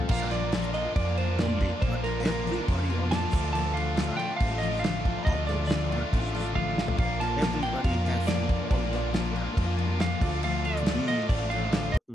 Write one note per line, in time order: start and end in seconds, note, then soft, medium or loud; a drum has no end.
0.00 0.09 F3 soft
0.00 0.10 C4 soft
0.09 0.86 A#1 loud
0.09 0.31 A#2 medium
0.09 0.50 D3 medium
0.09 0.29 F3 medium
0.09 0.30 A#3 medium
0.09 0.31 D4 medium
0.09 3.07 F4 medium
0.09 0.32 F4 medium
0.09 3.08 A#4 medium
0.09 3.30 A#4 medium
0.09 3.08 D5 medium
0.09 3.30 F5 medium
0.09 0.33 F5 medium
0.09 11.97 D6 medium
0.09 kick loud
0.09 crash loud
0.09 crash medium
0.30 0.50 F3 medium
0.30 0.51 A#3 medium
0.30 0.52 D4 medium
0.30 0.52 F4 medium
0.30 0.74 D5 loud
0.30 snare soft
0.30 crash medium
0.52 0.74 A#2 medium
0.52 0.95 D3 medium
0.52 0.71 F3 medium
0.52 0.73 A#3 medium
0.52 0.74 D4 medium
0.52 0.75 F4 medium
0.52 snare loud
0.52 crash medium
0.73 0.84 F3 medium
0.73 0.85 A#3 medium
0.73 0.85 D4 medium
0.73 0.83 F4 medium
0.73 0.95 D#5 medium
0.73 crash medium
0.85 1.08 A#3 soft
0.85 1.06 D4 soft
0.85 1.04 F4 soft
0.96 1.72 F2 medium
0.96 1.16 D5 loud
0.96 kick medium
0.96 crash medium
1.05 1.17 A#3 soft
1.05 1.18 D4 medium
1.05 1.17 F4 medium
1.17 1.28 F3 medium
1.17 1.29 A#3 medium
1.17 1.28 D4 medium
1.17 1.27 F4 medium
1.17 1.40 C5 medium
1.17 crash medium
1.28 1.39 A#3 soft
1.28 1.39 D4 soft
1.28 1.39 F4 medium
1.38 1.60 A#2 medium
1.38 1.81 D3 loud
1.38 1.58 F3 medium
1.38 1.59 A#3 medium
1.38 1.61 D4 medium
1.38 1.61 F4 medium
1.38 1.84 D5 medium
1.38 snare loud
1.38 crash medium
1.60 1.80 F3 medium
1.60 1.80 A#3 medium
1.60 1.81 D4 medium
1.60 1.81 F4 medium
1.60 kick medium
1.60 crash medium
1.80 2.58 A#1 loud
1.80 2.03 A#2 medium
1.80 2.24 D3 loud
1.80 2.00 F3 medium
1.80 2.01 A#3 medium
1.80 2.02 D4 medium
1.80 2.03 F4 medium
1.80 2.02 C5 medium
1.80 kick loud
1.80 crash medium
2.01 2.22 F3 medium
2.01 2.23 A#3 medium
2.01 2.24 D4 medium
2.01 2.24 F4 medium
2.01 2.24 A#4 medium
2.01 snare soft
2.01 crash medium
2.23 2.46 A#2 medium
2.23 2.68 D3 medium
2.23 2.44 F3 medium
2.23 2.44 A#3 medium
2.23 2.46 D4 medium
2.23 2.46 F4 medium
2.23 2.65 A#4 medium
2.23 snare loud
2.23 crash medium
2.45 2.57 F3 medium
2.45 2.57 A#3 medium
2.45 2.56 D4 medium
2.45 2.54 F4 medium
2.45 crash medium
2.55 2.80 A#3 soft
2.55 2.79 D4 medium
2.55 2.77 F4 medium
2.68 3.25 F2 medium
2.68 kick medium
2.68 crash medium
2.78 2.89 A#3 soft
2.78 2.90 D4 medium
2.78 2.89 F4 medium
2.89 3.00 F3 medium
2.89 3.01 A#3 medium
2.89 3.00 D4 medium
2.89 2.98 F4 medium
2.89 crash medium
2.99 3.10 A#3 soft
2.99 3.11 D4 soft
2.99 3.11 F4 medium
3.10 3.32 A#2 medium
3.10 3.32 D3 loud
3.10 3.31 F3 medium
3.10 3.33 A#3 medium
3.10 3.33 D4 loud
3.10 3.33 F4 loud
3.10 3.31 F4 medium
3.10 3.33 A#4 soft
3.10 3.32 D5 medium
3.10 3.52 A5 loud
3.10 snare loud
3.10 crash medium
3.32 4.09 D2 medium
3.32 3.53 D3 medium
3.32 3.53 F3 medium
3.32 3.54 A3 medium
3.32 3.55 D4 medium
3.32 6.30 F4 medium
3.32 3.55 F4 medium
3.32 6.95 A4 medium
3.32 6.30 A4 medium
3.32 6.30 D5 medium
3.32 11.97 F5 medium
3.32 kick loud
3.32 crash loud
3.53 3.76 D3 medium
3.53 3.74 F3 medium
3.53 3.75 A3 medium
3.53 3.76 D4 medium
3.53 3.77 F4 medium
3.53 3.76 A5 loud
3.53 crash medium
3.74 3.96 F3 medium
3.74 3.96 A3 medium
3.74 3.97 D4 medium
3.74 4.15 F5 loud
3.74 crash medium
3.78 3.98 F4 medium
3.97 4.19 D3 medium
3.97 4.17 F3 medium
3.97 4.18 A3 medium
3.97 4.19 D4 medium
3.97 4.20 F4 medium
3.97 snare loud
3.97 crash medium
4.17 4.29 F3 medium
4.17 4.30 A3 medium
4.17 4.30 D4 medium
4.17 4.36 G5 medium
4.17 crash medium
4.21 4.28 F4 medium
4.29 4.52 A3 soft
4.29 4.51 D4 medium
4.29 4.49 F4 medium
4.36 4.61 F5 medium
4.36 crash medium
4.41 5.16 A1 medium
4.41 kick medium
4.50 4.62 A3 soft
4.50 4.62 D4 medium
4.50 4.62 F4 medium
4.58 4.73 F3 medium
4.58 4.82 D#5 medium
4.63 4.73 A3 medium
4.63 4.72 D4 medium
4.63 4.70 F4 medium
4.63 crash medium
4.71 4.82 A3 soft
4.71 4.83 D4 soft
4.71 4.83 F4 medium
4.79 5.04 D3 medium
4.79 5.03 F3 medium
4.79 5.04 A3 medium
4.79 5.21 F5 medium
4.84 5.05 D4 loud
4.84 5.06 F4 medium
4.84 snare loud
4.84 crash medium
5.05 5.25 F3 medium
5.05 5.25 A3 medium
5.05 5.26 D4 medium
5.05 5.26 F4 medium
5.05 kick medium
5.05 crash medium
5.25 6.02 D2 loud
5.25 5.47 D3 medium
5.25 5.45 F3 medium
5.25 5.46 A3 medium
5.25 5.47 D4 medium
5.25 5.47 F4 medium
5.25 5.46 D#5 medium
5.25 kick loud
5.25 crash medium
5.46 5.66 F3 medium
5.46 5.67 A3 medium
5.46 5.68 D4 medium
5.46 5.67 F4 medium
5.46 5.66 D5 medium
5.46 snare soft
5.46 crash medium
5.66 5.89 D3 medium
5.66 5.88 F3 medium
5.66 5.89 A3 medium
5.66 5.90 D4 medium
5.66 5.91 F4 medium
5.66 6.08 D5 medium
5.66 crash medium
5.71 snare loud
5.89 6.01 F3 medium
5.89 6.01 A3 medium
5.89 6.02 D4 medium
5.89 6.00 F4 medium
5.89 crash medium
6.01 6.23 A3 soft
6.01 6.21 D4 soft
6.01 6.19 F4 medium
6.13 6.88 A1 medium
6.13 kick medium
6.13 crash medium
6.21 6.31 A3 soft
6.21 6.32 D4 medium
6.21 6.33 F4 medium
6.31 6.43 F3 medium
6.31 6.44 A3 medium
6.31 6.43 D4 medium
6.31 6.40 F4 medium
6.31 6.98 F4 medium
6.31 6.99 A4 medium
6.31 crash medium
6.36 6.98 D5 medium
6.42 6.53 A3 soft
6.42 6.53 D4 soft
6.42 6.53 F4 medium
6.52 6.75 D3 medium
6.52 6.73 F3 medium
6.52 6.74 A3 medium
6.52 6.75 D4 medium
6.52 6.76 F4 medium
6.52 6.96 F5 loud
6.52 kick medium
6.74 6.96 F3 medium
6.74 6.97 A3 medium
6.74 6.97 D4 medium
6.74 6.97 F4 medium
6.74 snare medium
6.88 floor tom medium
6.96 7.74 A#1 loud
6.96 7.19 A#2 medium
6.96 7.39 D3 medium
6.96 7.18 F3 medium
6.96 7.19 A#3 medium
6.96 7.20 D4 medium
6.96 7.20 F4 medium
6.96 10.18 F4 medium
6.96 10.18 A#4 medium
6.96 10.18 D5 medium
6.96 7.21 F5 medium
6.96 kick loud
6.96 crash medium
7.19 7.39 F3 medium
7.19 7.39 A#3 medium
7.19 7.40 D4 medium
7.19 7.41 F4 medium
7.19 7.60 A5 loud
7.19 snare soft
7.19 crash medium
7.39 7.62 A#2 medium
7.39 7.84 D3 medium
7.39 7.61 F3 medium
7.39 7.62 A#3 medium
7.39 7.62 D4 medium
7.39 7.63 F4 medium
7.39 snare loud
7.39 crash medium
7.62 7.73 F3 medium
7.62 7.74 A#3 medium
7.62 7.73 D4 medium
7.62 7.71 F4 medium
7.62 7.84 G5 medium
7.62 crash medium
7.72 7.96 A#3 soft
7.72 7.95 D4 soft
7.72 7.93 F4 medium
7.84 8.60 F2 medium
7.84 8.25 F5 medium
7.84 kick medium
7.84 crash medium
7.94 8.05 A#3 soft
7.94 8.06 D4 soft
7.94 8.06 F4 medium
8.05 8.17 F3 medium
8.05 8.17 A#3 medium
8.05 8.16 D4 medium
8.05 8.14 F4 medium
8.05 crash medium
8.15 8.26 A#3 soft
8.15 8.26 D4 medium
8.15 8.26 F4 medium
8.25 8.48 A#2 medium
8.25 8.70 D3 loud
8.25 8.46 F3 medium
8.25 8.47 A#3 medium
8.25 8.48 D4 medium
8.25 8.49 F4 medium
8.25 8.69 D5 medium
8.25 snare loud
8.25 crash medium
8.48 8.69 F3 medium
8.48 8.69 A#3 medium
8.48 8.69 D4 medium
8.48 8.70 F4 medium
8.48 kick medium
8.48 crash medium
8.69 9.46 A#1 loud
8.69 8.92 A#2 medium
8.69 9.11 D3 medium
8.69 8.88 F3 medium
8.69 8.89 A#3 medium
8.69 8.90 D4 medium
8.69 8.91 F4 medium
8.69 9.11 D5 medium
8.69 kick loud
8.69 crash medium
8.89 9.11 F3 medium
8.89 9.11 A#3 medium
8.89 9.11 D4 medium
8.89 9.13 F4 medium
8.89 snare soft
8.89 crash medium
9.11 9.34 A#2 medium
9.11 9.56 D3 medium
9.11 9.33 F3 medium
9.11 9.34 A#3 medium
9.11 9.35 D4 medium
9.11 9.35 F4 medium
9.11 snare loud
9.11 crash medium
9.34 9.45 F3 medium
9.34 9.46 A#3 medium
9.34 9.46 D4 medium
9.34 9.44 F4 medium
9.34 crash medium
9.45 9.68 A#3 soft
9.45 9.67 D4 medium
9.45 9.65 F4 medium
9.57 10.14 F2 medium
9.57 kick medium
9.57 crash medium
9.66 9.76 A#3 soft
9.66 9.77 D4 medium
9.66 9.78 F4 medium
9.77 9.88 F3 medium
9.77 9.89 A#3 medium
9.77 9.88 D4 medium
9.77 9.86 F4 medium
9.77 crash medium
9.87 9.99 A#3 soft
9.87 10.00 D4 soft
9.87 9.99 F4 medium
9.99 10.21 A#2 medium
9.99 10.20 D3 medium
9.99 10.19 F3 medium
9.99 10.21 A#3 medium
9.99 10.21 D4 medium
9.99 10.22 F4 loud
9.99 10.43 F5 medium
9.99 snare loud
9.99 crash medium
10.20 10.97 D2 loud
10.20 10.42 D3 medium
10.20 10.42 F3 medium
10.20 10.43 A3 medium
10.20 10.43 D4 medium
10.20 11.97 F4 medium
10.20 10.44 F4 medium
10.20 11.97 A4 medium
10.20 11.97 D5 medium
10.20 kick loud
10.20 crash loud
10.43 10.64 D3 medium
10.43 10.64 F3 medium
10.43 10.65 A3 medium
10.43 10.65 D4 medium
10.43 10.65 F4 medium
10.43 10.66 F5 loud
10.43 crash medium
10.64 10.86 F3 medium
10.64 10.86 A3 medium
10.64 10.87 F4 medium
10.64 11.05 D5 loud
10.64 crash medium
10.68 10.86 D4 medium
10.68 10.87 F4 medium
10.86 11.08 D3 medium
10.86 11.05 F3 medium
10.86 11.06 A3 medium
10.86 11.07 D4 medium
10.86 11.08 F4 medium
10.86 snare loud
10.86 crash medium
11.06 11.18 F3 medium
11.06 11.18 A3 medium
11.06 11.18 D4 medium
11.06 11.16 F4 medium
11.06 11.29 D#5 loud
11.06 crash medium
11.18 11.41 A3 soft
11.18 11.40 D4 soft
11.18 11.39 F4 medium
11.29 11.97 A1 medium
11.29 11.51 D5 medium
11.29 kick loud
11.29 crash loud
11.40 11.51 A3 medium
11.40 11.51 D4 soft
11.40 11.51 F4 medium
11.49 11.61 F3 medium
11.49 11.62 A3 medium
11.49 11.61 D4 medium
11.49 11.72 F4 medium
11.49 11.95 F5 loud
11.49 crash medium
11.53 11.59 F4 medium
11.60 11.71 A3 soft
11.60 11.71 D4 soft
11.60 11.71 F4 medium
11.71 11.93 D3 medium
11.71 11.91 F3 medium
11.71 11.93 A3 medium
11.71 11.93 D4 medium
11.71 11.94 F4 medium
11.71 snare loud
11.71 crash medium
11.92 11.97 F3 medium
11.92 11.97 A3 medium
11.92 11.97 D#5 medium
11.92 kick medium
11.92 crash medium